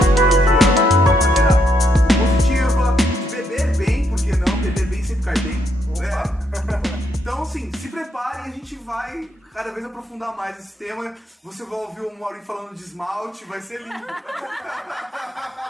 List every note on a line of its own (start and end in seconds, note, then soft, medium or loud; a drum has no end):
0.00 0.56 F#1 loud
0.00 0.76 E4 medium
0.00 3.26 F#4 medium
0.00 0.53 G#4 medium
0.00 0.17 B4 medium
0.00 1.06 C#5 medium
0.00 kick medium
0.00 cabasa medium
0.17 2.90 B4 loud
0.17 closed hi-hat medium
0.17 cabasa soft
0.31 closed hi-hat soft
0.31 cabasa soft
0.47 3.39 A4 medium
0.47 cabasa soft
0.61 0.73 F#1 loud
0.61 kick medium
0.61 snare medium
0.61 cabasa medium
0.76 4.24 E4 medium
0.76 closed hi-hat medium
0.76 cabasa soft
0.90 1.14 F#2 medium
0.90 closed hi-hat soft
0.90 cabasa soft
1.06 1.36 C#5 loud
1.06 kick medium
1.06 cabasa soft
1.20 1.33 C#2 medium
1.20 cabasa medium
1.36 1.47 A1 loud
1.36 3.91 C#5 medium
1.36 closed hi-hat medium
1.36 cabasa soft
1.50 3.00 B1 medium
1.50 kick loud
1.50 cabasa soft
1.67 cabasa soft
1.80 cabasa medium
1.95 kick loud
1.95 cabasa soft
2.10 snare medium
2.10 cabasa soft
2.26 cabasa soft
2.39 kick medium
2.39 cabasa medium
2.55 cabasa soft
2.69 cabasa soft
2.85 cabasa soft
2.98 3.11 E2 medium
2.98 snare medium
2.98 cabasa medium
3.15 cabasa soft
3.29 cabasa soft
3.44 cabasa soft
3.58 3.81 D2 loud
3.58 cabasa medium
3.74 cabasa soft
3.87 4.72 B1 medium
3.87 kick loud
3.87 cabasa soft
4.03 cabasa soft
4.17 cabasa medium
4.33 kick loud
4.33 cabasa soft
4.47 snare medium
4.47 cabasa soft
4.63 cabasa soft
4.76 5.06 B1 medium
4.76 kick medium
4.76 cabasa medium
4.92 cabasa soft
5.06 5.46 B1 medium
5.06 cabasa soft
5.22 cabasa soft
5.36 snare medium
5.36 cabasa medium
5.52 6.20 B1 loud
5.52 cabasa soft
5.66 cabasa soft
5.81 cabasa soft
5.95 cabasa medium
6.11 cabasa soft
6.25 7.75 C#2 loud
6.25 kick loud
6.25 cabasa soft
6.41 cabasa soft
6.55 cabasa medium
6.70 kick loud
6.70 cabasa soft
6.84 snare medium
6.84 cabasa soft
7.00 cabasa soft
7.14 kick medium
7.14 cabasa medium
7.30 cabasa soft
7.44 cabasa soft
7.60 cabasa soft
7.73 7.86 F#2 medium
7.73 snare medium
7.73 cabasa medium
7.90 cabasa soft
8.04 cabasa soft
8.19 cabasa soft
8.33 8.57 E2 medium
8.33 cabasa medium
8.49 cabasa soft
8.62 9.47 F#1 medium
8.62 kick loud
8.62 cabasa soft
8.79 cabasa soft
8.93 cabasa medium
9.08 kick loud
9.08 cabasa soft
9.22 snare medium
9.22 cabasa soft
9.38 cabasa soft
9.52 9.80 F#1 medium
9.52 kick medium
9.52 cabasa medium
9.68 cabasa soft
9.81 10.21 F#1 medium
9.81 cabasa soft
9.98 cabasa soft
10.11 snare medium
10.11 cabasa medium
10.26 10.40 F#1 medium
10.26 cabasa soft
10.40 10.72 C#2 medium
10.40 cabasa soft
10.57 cabasa soft
10.70 10.94 A1 medium
10.70 cabasa medium
10.87 cabasa soft